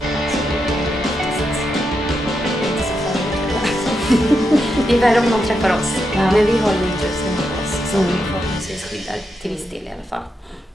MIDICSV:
0, 0, Header, 1, 6, 480
1, 0, Start_track
1, 0, Key_signature, 2, "major"
1, 0, Tempo, 351700
1, 1893, Time_signature, 4, 2, 24, 8
1, 13790, End_track
2, 0, Start_track
2, 0, Title_t, "Lead electric guitar"
2, 0, Program_c, 0, 29
2, 0, Note_on_c, 0, 62, 77
2, 0, Note_on_c, 0, 74, 104
2, 405, Note_off_c, 0, 74, 0
2, 421, Note_on_c, 0, 74, 96
2, 423, Note_off_c, 0, 62, 0
2, 455, Note_on_c, 0, 62, 78
2, 866, Note_off_c, 0, 74, 0
2, 882, Note_on_c, 0, 74, 78
2, 900, Note_off_c, 0, 62, 0
2, 925, Note_on_c, 0, 62, 69
2, 1352, Note_off_c, 0, 74, 0
2, 1375, Note_off_c, 0, 62, 0
2, 1632, Note_on_c, 0, 78, 90
2, 1659, Note_on_c, 0, 66, 79
2, 1879, Note_off_c, 0, 66, 0
2, 1879, Note_off_c, 0, 78, 0
2, 1879, Note_on_c, 0, 76, 100
2, 1901, Note_on_c, 0, 64, 76
2, 2120, Note_off_c, 0, 64, 0
2, 2121, Note_off_c, 0, 76, 0
2, 2121, Note_on_c, 0, 74, 87
2, 2145, Note_on_c, 0, 62, 67
2, 3332, Note_on_c, 0, 59, 85
2, 3334, Note_on_c, 0, 71, 91
2, 3523, Note_off_c, 0, 62, 0
2, 3555, Note_off_c, 0, 59, 0
2, 3561, Note_on_c, 0, 69, 100
2, 3566, Note_off_c, 0, 74, 0
2, 3577, Note_off_c, 0, 71, 0
2, 3581, Note_on_c, 0, 57, 79
2, 3792, Note_on_c, 0, 76, 107
2, 3800, Note_off_c, 0, 57, 0
2, 3813, Note_off_c, 0, 69, 0
2, 3819, Note_on_c, 0, 64, 85
2, 4248, Note_off_c, 0, 76, 0
2, 4262, Note_off_c, 0, 64, 0
2, 4539, Note_on_c, 0, 74, 91
2, 4568, Note_on_c, 0, 62, 73
2, 4751, Note_off_c, 0, 74, 0
2, 4756, Note_on_c, 0, 71, 86
2, 4774, Note_off_c, 0, 62, 0
2, 4788, Note_on_c, 0, 59, 64
2, 5210, Note_off_c, 0, 71, 0
2, 5226, Note_off_c, 0, 59, 0
2, 5480, Note_on_c, 0, 69, 93
2, 5513, Note_on_c, 0, 57, 75
2, 6449, Note_off_c, 0, 69, 0
2, 6449, Note_on_c, 0, 67, 93
2, 6872, Note_off_c, 0, 67, 0
2, 6888, Note_off_c, 0, 57, 0
2, 7143, Note_on_c, 0, 71, 87
2, 7188, Note_on_c, 0, 59, 73
2, 7381, Note_on_c, 0, 69, 90
2, 7403, Note_off_c, 0, 59, 0
2, 7405, Note_off_c, 0, 71, 0
2, 7420, Note_on_c, 0, 57, 75
2, 8086, Note_off_c, 0, 57, 0
2, 8107, Note_on_c, 0, 71, 90
2, 8139, Note_off_c, 0, 69, 0
2, 8156, Note_on_c, 0, 59, 68
2, 8358, Note_off_c, 0, 59, 0
2, 8358, Note_on_c, 0, 72, 86
2, 8367, Note_off_c, 0, 71, 0
2, 8398, Note_on_c, 0, 60, 65
2, 8586, Note_off_c, 0, 72, 0
2, 8586, Note_on_c, 0, 74, 73
2, 8609, Note_off_c, 0, 60, 0
2, 8636, Note_on_c, 0, 62, 58
2, 10969, Note_off_c, 0, 62, 0
2, 10999, Note_off_c, 0, 74, 0
2, 13790, End_track
3, 0, Start_track
3, 0, Title_t, "Distorted electric guitar"
3, 0, Program_c, 1, 30
3, 0, Note_on_c, 1, 66, 106
3, 660, Note_off_c, 1, 66, 0
3, 666, Note_on_c, 1, 66, 85
3, 1864, Note_off_c, 1, 66, 0
3, 1922, Note_on_c, 1, 66, 109
3, 2586, Note_off_c, 1, 66, 0
3, 2602, Note_on_c, 1, 66, 83
3, 3792, Note_off_c, 1, 66, 0
3, 13790, End_track
4, 0, Start_track
4, 0, Title_t, "Overdriven electric guitar"
4, 0, Program_c, 2, 29
4, 0, Note_on_c, 2, 50, 97
4, 0, Note_on_c, 2, 57, 101
4, 0, Note_on_c, 2, 62, 110
4, 196, Note_off_c, 2, 50, 0
4, 202, Note_on_c, 2, 50, 79
4, 210, Note_off_c, 2, 57, 0
4, 210, Note_off_c, 2, 62, 0
4, 215, Note_on_c, 2, 62, 90
4, 216, Note_on_c, 2, 57, 96
4, 418, Note_off_c, 2, 50, 0
4, 423, Note_on_c, 2, 50, 92
4, 435, Note_off_c, 2, 57, 0
4, 435, Note_off_c, 2, 62, 0
4, 441, Note_on_c, 2, 57, 88
4, 441, Note_on_c, 2, 62, 98
4, 684, Note_off_c, 2, 50, 0
4, 686, Note_off_c, 2, 57, 0
4, 689, Note_off_c, 2, 62, 0
4, 689, Note_on_c, 2, 50, 91
4, 691, Note_on_c, 2, 57, 98
4, 695, Note_on_c, 2, 62, 102
4, 903, Note_off_c, 2, 50, 0
4, 906, Note_off_c, 2, 57, 0
4, 920, Note_on_c, 2, 50, 110
4, 923, Note_on_c, 2, 57, 118
4, 925, Note_off_c, 2, 62, 0
4, 930, Note_on_c, 2, 62, 116
4, 1135, Note_off_c, 2, 50, 0
4, 1142, Note_off_c, 2, 57, 0
4, 1151, Note_on_c, 2, 50, 90
4, 1154, Note_off_c, 2, 62, 0
4, 1158, Note_on_c, 2, 57, 96
4, 1160, Note_on_c, 2, 62, 105
4, 1382, Note_off_c, 2, 50, 0
4, 1394, Note_off_c, 2, 57, 0
4, 1398, Note_on_c, 2, 50, 80
4, 1400, Note_off_c, 2, 62, 0
4, 1406, Note_on_c, 2, 62, 90
4, 1410, Note_on_c, 2, 57, 98
4, 1617, Note_off_c, 2, 50, 0
4, 1621, Note_off_c, 2, 57, 0
4, 1634, Note_on_c, 2, 50, 98
4, 1638, Note_on_c, 2, 57, 89
4, 1641, Note_off_c, 2, 62, 0
4, 1646, Note_on_c, 2, 62, 116
4, 1857, Note_off_c, 2, 50, 0
4, 1862, Note_off_c, 2, 57, 0
4, 1872, Note_off_c, 2, 62, 0
4, 1874, Note_on_c, 2, 50, 98
4, 1878, Note_on_c, 2, 57, 108
4, 1888, Note_on_c, 2, 62, 114
4, 2112, Note_off_c, 2, 50, 0
4, 2121, Note_off_c, 2, 57, 0
4, 2126, Note_off_c, 2, 62, 0
4, 2129, Note_on_c, 2, 50, 90
4, 2138, Note_on_c, 2, 57, 92
4, 2142, Note_on_c, 2, 62, 82
4, 2345, Note_off_c, 2, 50, 0
4, 2352, Note_off_c, 2, 57, 0
4, 2352, Note_off_c, 2, 62, 0
4, 2361, Note_on_c, 2, 50, 86
4, 2368, Note_on_c, 2, 57, 83
4, 2368, Note_on_c, 2, 62, 97
4, 2595, Note_off_c, 2, 50, 0
4, 2604, Note_off_c, 2, 57, 0
4, 2607, Note_off_c, 2, 62, 0
4, 2612, Note_on_c, 2, 50, 93
4, 2620, Note_on_c, 2, 57, 94
4, 2623, Note_on_c, 2, 62, 110
4, 2830, Note_off_c, 2, 50, 0
4, 2833, Note_off_c, 2, 57, 0
4, 2844, Note_off_c, 2, 62, 0
4, 2847, Note_on_c, 2, 50, 89
4, 2849, Note_on_c, 2, 57, 110
4, 2860, Note_on_c, 2, 62, 113
4, 3062, Note_off_c, 2, 50, 0
4, 3074, Note_off_c, 2, 62, 0
4, 3075, Note_off_c, 2, 57, 0
4, 3078, Note_on_c, 2, 50, 84
4, 3091, Note_on_c, 2, 62, 102
4, 3092, Note_on_c, 2, 57, 96
4, 3315, Note_off_c, 2, 50, 0
4, 3320, Note_off_c, 2, 57, 0
4, 3324, Note_off_c, 2, 62, 0
4, 3331, Note_on_c, 2, 50, 78
4, 3337, Note_on_c, 2, 57, 86
4, 3340, Note_on_c, 2, 62, 98
4, 3541, Note_off_c, 2, 50, 0
4, 3548, Note_off_c, 2, 57, 0
4, 3554, Note_off_c, 2, 62, 0
4, 3557, Note_on_c, 2, 50, 92
4, 3565, Note_on_c, 2, 57, 88
4, 3571, Note_on_c, 2, 62, 92
4, 3790, Note_off_c, 2, 50, 0
4, 3794, Note_off_c, 2, 57, 0
4, 3797, Note_off_c, 2, 62, 0
4, 3803, Note_on_c, 2, 43, 94
4, 3805, Note_on_c, 2, 50, 102
4, 3816, Note_on_c, 2, 55, 91
4, 4278, Note_off_c, 2, 50, 0
4, 4280, Note_off_c, 2, 43, 0
4, 4285, Note_on_c, 2, 43, 81
4, 4288, Note_off_c, 2, 55, 0
4, 4294, Note_on_c, 2, 50, 84
4, 4294, Note_on_c, 2, 55, 86
4, 4519, Note_off_c, 2, 50, 0
4, 4521, Note_off_c, 2, 43, 0
4, 4527, Note_on_c, 2, 43, 85
4, 4536, Note_on_c, 2, 50, 90
4, 4538, Note_off_c, 2, 55, 0
4, 4544, Note_on_c, 2, 55, 82
4, 4762, Note_off_c, 2, 43, 0
4, 4767, Note_off_c, 2, 50, 0
4, 4778, Note_on_c, 2, 43, 97
4, 4780, Note_off_c, 2, 55, 0
4, 4783, Note_on_c, 2, 50, 92
4, 4796, Note_on_c, 2, 55, 99
4, 5241, Note_off_c, 2, 43, 0
4, 5257, Note_off_c, 2, 50, 0
4, 5257, Note_on_c, 2, 43, 78
4, 5265, Note_off_c, 2, 55, 0
4, 5274, Note_on_c, 2, 50, 86
4, 5282, Note_on_c, 2, 55, 94
4, 5480, Note_off_c, 2, 43, 0
4, 5491, Note_off_c, 2, 50, 0
4, 5492, Note_off_c, 2, 55, 0
4, 5496, Note_on_c, 2, 43, 82
4, 5507, Note_on_c, 2, 50, 93
4, 5508, Note_on_c, 2, 55, 92
4, 5717, Note_off_c, 2, 43, 0
4, 5725, Note_off_c, 2, 50, 0
4, 5733, Note_on_c, 2, 43, 96
4, 5740, Note_off_c, 2, 55, 0
4, 5742, Note_on_c, 2, 50, 96
4, 5756, Note_on_c, 2, 55, 110
4, 6199, Note_off_c, 2, 43, 0
4, 6212, Note_off_c, 2, 50, 0
4, 6215, Note_on_c, 2, 43, 75
4, 6219, Note_off_c, 2, 55, 0
4, 6229, Note_on_c, 2, 50, 81
4, 6236, Note_on_c, 2, 55, 86
4, 6441, Note_off_c, 2, 43, 0
4, 6446, Note_off_c, 2, 50, 0
4, 6456, Note_off_c, 2, 55, 0
4, 6457, Note_on_c, 2, 43, 83
4, 6462, Note_on_c, 2, 50, 83
4, 6472, Note_on_c, 2, 55, 89
4, 6690, Note_off_c, 2, 43, 0
4, 6697, Note_off_c, 2, 50, 0
4, 6706, Note_off_c, 2, 55, 0
4, 6707, Note_on_c, 2, 43, 96
4, 6714, Note_on_c, 2, 50, 96
4, 6723, Note_on_c, 2, 55, 100
4, 7168, Note_off_c, 2, 43, 0
4, 7174, Note_off_c, 2, 50, 0
4, 7179, Note_off_c, 2, 55, 0
4, 7184, Note_on_c, 2, 43, 75
4, 7191, Note_on_c, 2, 50, 84
4, 7195, Note_on_c, 2, 55, 83
4, 7388, Note_off_c, 2, 43, 0
4, 7401, Note_off_c, 2, 50, 0
4, 7404, Note_on_c, 2, 43, 86
4, 7405, Note_off_c, 2, 55, 0
4, 7417, Note_on_c, 2, 50, 88
4, 7421, Note_on_c, 2, 55, 100
4, 7620, Note_off_c, 2, 50, 0
4, 7633, Note_off_c, 2, 43, 0
4, 7636, Note_on_c, 2, 50, 93
4, 7639, Note_off_c, 2, 55, 0
4, 7644, Note_on_c, 2, 57, 93
4, 7656, Note_on_c, 2, 62, 102
4, 8131, Note_off_c, 2, 50, 0
4, 8131, Note_off_c, 2, 57, 0
4, 8136, Note_on_c, 2, 50, 78
4, 8137, Note_off_c, 2, 62, 0
4, 8137, Note_on_c, 2, 57, 86
4, 8142, Note_on_c, 2, 62, 89
4, 8354, Note_off_c, 2, 50, 0
4, 8360, Note_on_c, 2, 50, 75
4, 8372, Note_off_c, 2, 57, 0
4, 8372, Note_off_c, 2, 62, 0
4, 8377, Note_on_c, 2, 57, 78
4, 8378, Note_on_c, 2, 62, 89
4, 8605, Note_off_c, 2, 50, 0
4, 8605, Note_off_c, 2, 57, 0
4, 8610, Note_on_c, 2, 57, 90
4, 8611, Note_off_c, 2, 62, 0
4, 8611, Note_on_c, 2, 50, 93
4, 8616, Note_on_c, 2, 62, 95
4, 9073, Note_off_c, 2, 50, 0
4, 9078, Note_on_c, 2, 50, 76
4, 9083, Note_off_c, 2, 57, 0
4, 9088, Note_on_c, 2, 57, 78
4, 9092, Note_off_c, 2, 62, 0
4, 9097, Note_on_c, 2, 62, 78
4, 9307, Note_off_c, 2, 50, 0
4, 9313, Note_on_c, 2, 50, 86
4, 9317, Note_off_c, 2, 57, 0
4, 9322, Note_on_c, 2, 57, 85
4, 9323, Note_off_c, 2, 62, 0
4, 9329, Note_on_c, 2, 62, 84
4, 9538, Note_off_c, 2, 50, 0
4, 9541, Note_off_c, 2, 57, 0
4, 9546, Note_off_c, 2, 62, 0
4, 9555, Note_on_c, 2, 50, 90
4, 9557, Note_on_c, 2, 57, 91
4, 9562, Note_on_c, 2, 62, 94
4, 10016, Note_off_c, 2, 50, 0
4, 10033, Note_off_c, 2, 57, 0
4, 10033, Note_on_c, 2, 50, 80
4, 10038, Note_off_c, 2, 62, 0
4, 10049, Note_on_c, 2, 57, 77
4, 10055, Note_on_c, 2, 62, 87
4, 10280, Note_off_c, 2, 50, 0
4, 10292, Note_off_c, 2, 57, 0
4, 10296, Note_on_c, 2, 50, 75
4, 10301, Note_off_c, 2, 62, 0
4, 10309, Note_on_c, 2, 57, 84
4, 10317, Note_on_c, 2, 62, 94
4, 10514, Note_off_c, 2, 50, 0
4, 10528, Note_off_c, 2, 57, 0
4, 10531, Note_on_c, 2, 50, 85
4, 10534, Note_off_c, 2, 62, 0
4, 10545, Note_on_c, 2, 57, 98
4, 10550, Note_on_c, 2, 62, 93
4, 10997, Note_off_c, 2, 50, 0
4, 10999, Note_off_c, 2, 57, 0
4, 11013, Note_off_c, 2, 62, 0
4, 11013, Note_on_c, 2, 50, 72
4, 11016, Note_on_c, 2, 57, 79
4, 11029, Note_on_c, 2, 62, 78
4, 11218, Note_off_c, 2, 50, 0
4, 11228, Note_off_c, 2, 57, 0
4, 11234, Note_on_c, 2, 50, 82
4, 11237, Note_off_c, 2, 62, 0
4, 11245, Note_on_c, 2, 57, 87
4, 11253, Note_on_c, 2, 62, 89
4, 11447, Note_off_c, 2, 50, 0
4, 11459, Note_off_c, 2, 57, 0
4, 11463, Note_on_c, 2, 50, 85
4, 11475, Note_off_c, 2, 62, 0
4, 11475, Note_on_c, 2, 57, 90
4, 11491, Note_on_c, 2, 62, 92
4, 11669, Note_off_c, 2, 50, 0
4, 11675, Note_off_c, 2, 57, 0
4, 11683, Note_off_c, 2, 62, 0
4, 13790, End_track
5, 0, Start_track
5, 0, Title_t, "Picked electric bass"
5, 0, Program_c, 3, 34
5, 0, Note_on_c, 3, 38, 103
5, 371, Note_off_c, 3, 38, 0
5, 440, Note_on_c, 3, 38, 96
5, 844, Note_off_c, 3, 38, 0
5, 929, Note_on_c, 3, 38, 86
5, 1130, Note_off_c, 3, 38, 0
5, 1170, Note_on_c, 3, 36, 87
5, 1371, Note_off_c, 3, 36, 0
5, 1406, Note_on_c, 3, 38, 94
5, 1608, Note_off_c, 3, 38, 0
5, 1651, Note_on_c, 3, 33, 93
5, 1851, Note_off_c, 3, 33, 0
5, 1889, Note_on_c, 3, 38, 103
5, 2090, Note_off_c, 3, 38, 0
5, 2123, Note_on_c, 3, 38, 94
5, 2326, Note_off_c, 3, 38, 0
5, 2366, Note_on_c, 3, 48, 100
5, 2568, Note_off_c, 3, 48, 0
5, 2612, Note_on_c, 3, 42, 94
5, 2811, Note_off_c, 3, 42, 0
5, 2856, Note_on_c, 3, 38, 94
5, 3253, Note_off_c, 3, 38, 0
5, 3334, Note_on_c, 3, 33, 91
5, 3732, Note_off_c, 3, 33, 0
5, 3815, Note_on_c, 3, 31, 84
5, 4046, Note_off_c, 3, 31, 0
5, 4058, Note_on_c, 3, 31, 85
5, 4285, Note_off_c, 3, 31, 0
5, 4293, Note_on_c, 3, 31, 85
5, 4525, Note_off_c, 3, 31, 0
5, 4533, Note_on_c, 3, 31, 82
5, 4765, Note_off_c, 3, 31, 0
5, 4774, Note_on_c, 3, 31, 78
5, 5005, Note_off_c, 3, 31, 0
5, 5020, Note_on_c, 3, 31, 84
5, 5248, Note_off_c, 3, 31, 0
5, 5256, Note_on_c, 3, 31, 82
5, 5486, Note_off_c, 3, 31, 0
5, 5500, Note_on_c, 3, 38, 90
5, 5729, Note_off_c, 3, 38, 0
5, 5743, Note_on_c, 3, 31, 85
5, 5955, Note_off_c, 3, 31, 0
5, 5963, Note_on_c, 3, 31, 83
5, 6200, Note_off_c, 3, 31, 0
5, 6211, Note_on_c, 3, 31, 90
5, 6444, Note_off_c, 3, 31, 0
5, 6457, Note_on_c, 3, 31, 86
5, 6687, Note_off_c, 3, 31, 0
5, 6697, Note_on_c, 3, 31, 90
5, 6914, Note_off_c, 3, 31, 0
5, 6922, Note_on_c, 3, 31, 84
5, 7159, Note_off_c, 3, 31, 0
5, 7167, Note_on_c, 3, 31, 82
5, 7402, Note_off_c, 3, 31, 0
5, 7417, Note_on_c, 3, 31, 86
5, 7647, Note_off_c, 3, 31, 0
5, 7654, Note_on_c, 3, 38, 84
5, 7873, Note_off_c, 3, 38, 0
5, 7881, Note_on_c, 3, 38, 92
5, 8110, Note_off_c, 3, 38, 0
5, 8119, Note_on_c, 3, 38, 85
5, 8357, Note_off_c, 3, 38, 0
5, 8372, Note_on_c, 3, 38, 83
5, 8600, Note_off_c, 3, 38, 0
5, 8608, Note_on_c, 3, 38, 81
5, 8842, Note_off_c, 3, 38, 0
5, 8850, Note_on_c, 3, 38, 84
5, 9083, Note_off_c, 3, 38, 0
5, 9089, Note_on_c, 3, 38, 85
5, 9323, Note_off_c, 3, 38, 0
5, 9330, Note_on_c, 3, 33, 79
5, 9563, Note_off_c, 3, 33, 0
5, 9572, Note_on_c, 3, 38, 83
5, 9805, Note_off_c, 3, 38, 0
5, 9815, Note_on_c, 3, 38, 82
5, 10046, Note_off_c, 3, 38, 0
5, 10062, Note_on_c, 3, 38, 84
5, 10286, Note_off_c, 3, 38, 0
5, 10294, Note_on_c, 3, 38, 80
5, 10525, Note_off_c, 3, 38, 0
5, 10536, Note_on_c, 3, 38, 85
5, 10766, Note_off_c, 3, 38, 0
5, 10784, Note_on_c, 3, 38, 78
5, 11010, Note_off_c, 3, 38, 0
5, 11026, Note_on_c, 3, 38, 79
5, 11244, Note_off_c, 3, 38, 0
5, 11252, Note_on_c, 3, 38, 78
5, 11485, Note_off_c, 3, 38, 0
5, 11500, Note_on_c, 3, 38, 79
5, 11719, Note_off_c, 3, 38, 0
5, 13790, End_track
6, 0, Start_track
6, 0, Title_t, "Drums"
6, 447, Note_on_c, 9, 49, 64
6, 459, Note_on_c, 9, 38, 108
6, 584, Note_off_c, 9, 49, 0
6, 596, Note_off_c, 9, 38, 0
6, 691, Note_on_c, 9, 36, 91
6, 827, Note_off_c, 9, 36, 0
6, 932, Note_on_c, 9, 36, 127
6, 936, Note_on_c, 9, 49, 71
6, 1069, Note_off_c, 9, 36, 0
6, 1073, Note_off_c, 9, 49, 0
6, 1172, Note_on_c, 9, 36, 100
6, 1309, Note_off_c, 9, 36, 0
6, 1415, Note_on_c, 9, 49, 67
6, 1427, Note_on_c, 9, 38, 120
6, 1552, Note_off_c, 9, 49, 0
6, 1564, Note_off_c, 9, 38, 0
6, 1893, Note_on_c, 9, 36, 117
6, 1895, Note_on_c, 9, 49, 63
6, 2029, Note_off_c, 9, 36, 0
6, 2031, Note_off_c, 9, 49, 0
6, 2372, Note_on_c, 9, 49, 62
6, 2385, Note_on_c, 9, 38, 107
6, 2509, Note_off_c, 9, 49, 0
6, 2521, Note_off_c, 9, 38, 0
6, 2614, Note_on_c, 9, 36, 90
6, 2751, Note_off_c, 9, 36, 0
6, 2851, Note_on_c, 9, 36, 123
6, 2855, Note_on_c, 9, 38, 76
6, 2988, Note_off_c, 9, 36, 0
6, 2992, Note_off_c, 9, 38, 0
6, 3098, Note_on_c, 9, 38, 77
6, 3234, Note_off_c, 9, 38, 0
6, 3345, Note_on_c, 9, 38, 102
6, 3481, Note_off_c, 9, 38, 0
6, 3577, Note_on_c, 9, 38, 97
6, 3713, Note_off_c, 9, 38, 0
6, 3809, Note_on_c, 9, 46, 77
6, 3815, Note_on_c, 9, 36, 110
6, 3945, Note_off_c, 9, 46, 0
6, 3951, Note_off_c, 9, 36, 0
6, 4059, Note_on_c, 9, 46, 55
6, 4196, Note_off_c, 9, 46, 0
6, 4282, Note_on_c, 9, 46, 67
6, 4294, Note_on_c, 9, 38, 100
6, 4418, Note_off_c, 9, 46, 0
6, 4431, Note_off_c, 9, 38, 0
6, 4526, Note_on_c, 9, 46, 55
6, 4535, Note_on_c, 9, 36, 87
6, 4663, Note_off_c, 9, 46, 0
6, 4671, Note_off_c, 9, 36, 0
6, 4776, Note_on_c, 9, 46, 77
6, 4777, Note_on_c, 9, 36, 108
6, 4912, Note_off_c, 9, 46, 0
6, 4913, Note_off_c, 9, 36, 0
6, 5018, Note_on_c, 9, 46, 54
6, 5154, Note_off_c, 9, 46, 0
6, 5258, Note_on_c, 9, 46, 68
6, 5270, Note_on_c, 9, 38, 107
6, 5395, Note_off_c, 9, 46, 0
6, 5407, Note_off_c, 9, 38, 0
6, 5494, Note_on_c, 9, 46, 49
6, 5498, Note_on_c, 9, 36, 82
6, 5631, Note_off_c, 9, 46, 0
6, 5634, Note_off_c, 9, 36, 0
6, 5740, Note_on_c, 9, 36, 104
6, 5740, Note_on_c, 9, 46, 67
6, 5876, Note_off_c, 9, 46, 0
6, 5877, Note_off_c, 9, 36, 0
6, 5975, Note_on_c, 9, 46, 55
6, 6111, Note_off_c, 9, 46, 0
6, 6217, Note_on_c, 9, 46, 69
6, 6229, Note_on_c, 9, 38, 90
6, 6353, Note_off_c, 9, 46, 0
6, 6365, Note_off_c, 9, 38, 0
6, 6453, Note_on_c, 9, 46, 59
6, 6457, Note_on_c, 9, 36, 79
6, 6590, Note_off_c, 9, 46, 0
6, 6594, Note_off_c, 9, 36, 0
6, 6698, Note_on_c, 9, 46, 80
6, 6699, Note_on_c, 9, 36, 114
6, 6835, Note_off_c, 9, 36, 0
6, 6835, Note_off_c, 9, 46, 0
6, 6939, Note_on_c, 9, 46, 59
6, 7076, Note_off_c, 9, 46, 0
6, 7174, Note_on_c, 9, 46, 75
6, 7187, Note_on_c, 9, 38, 103
6, 7311, Note_off_c, 9, 46, 0
6, 7323, Note_off_c, 9, 38, 0
6, 7417, Note_on_c, 9, 36, 83
6, 7425, Note_on_c, 9, 46, 52
6, 7553, Note_off_c, 9, 36, 0
6, 7562, Note_off_c, 9, 46, 0
6, 7648, Note_on_c, 9, 46, 72
6, 7654, Note_on_c, 9, 36, 103
6, 7785, Note_off_c, 9, 46, 0
6, 7791, Note_off_c, 9, 36, 0
6, 7897, Note_on_c, 9, 46, 57
6, 8033, Note_off_c, 9, 46, 0
6, 8133, Note_on_c, 9, 46, 70
6, 8146, Note_on_c, 9, 38, 105
6, 8270, Note_off_c, 9, 46, 0
6, 8282, Note_off_c, 9, 38, 0
6, 8369, Note_on_c, 9, 46, 53
6, 8371, Note_on_c, 9, 36, 85
6, 8506, Note_off_c, 9, 46, 0
6, 8508, Note_off_c, 9, 36, 0
6, 8601, Note_on_c, 9, 46, 74
6, 8609, Note_on_c, 9, 36, 114
6, 8737, Note_off_c, 9, 46, 0
6, 8745, Note_off_c, 9, 36, 0
6, 8842, Note_on_c, 9, 46, 50
6, 8978, Note_off_c, 9, 46, 0
6, 9078, Note_on_c, 9, 46, 71
6, 9090, Note_on_c, 9, 38, 101
6, 9214, Note_off_c, 9, 46, 0
6, 9227, Note_off_c, 9, 38, 0
6, 9323, Note_on_c, 9, 46, 50
6, 9330, Note_on_c, 9, 36, 74
6, 9460, Note_off_c, 9, 46, 0
6, 9466, Note_off_c, 9, 36, 0
6, 9568, Note_on_c, 9, 46, 67
6, 9572, Note_on_c, 9, 36, 97
6, 9704, Note_off_c, 9, 46, 0
6, 9709, Note_off_c, 9, 36, 0
6, 9808, Note_on_c, 9, 46, 47
6, 9944, Note_off_c, 9, 46, 0
6, 10066, Note_on_c, 9, 46, 60
6, 10078, Note_on_c, 9, 38, 102
6, 10203, Note_off_c, 9, 46, 0
6, 10215, Note_off_c, 9, 38, 0
6, 10296, Note_on_c, 9, 36, 74
6, 10301, Note_on_c, 9, 46, 51
6, 10433, Note_off_c, 9, 36, 0
6, 10438, Note_off_c, 9, 46, 0
6, 10539, Note_on_c, 9, 36, 106
6, 10540, Note_on_c, 9, 46, 77
6, 10675, Note_off_c, 9, 36, 0
6, 10677, Note_off_c, 9, 46, 0
6, 10781, Note_on_c, 9, 46, 53
6, 10918, Note_off_c, 9, 46, 0
6, 11025, Note_on_c, 9, 38, 51
6, 11161, Note_off_c, 9, 38, 0
6, 11264, Note_on_c, 9, 43, 74
6, 11400, Note_off_c, 9, 43, 0
6, 11497, Note_on_c, 9, 36, 93
6, 11505, Note_on_c, 9, 46, 73
6, 11633, Note_off_c, 9, 36, 0
6, 11642, Note_off_c, 9, 46, 0
6, 13790, End_track
0, 0, End_of_file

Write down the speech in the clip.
så är det oftast inte så farligt för dem. Liksom. det är värre om de träffar oss. Ja. Men vi har ju utrustning på oss som Mm. förhoppningsvis skyddar till viss del i alla fall.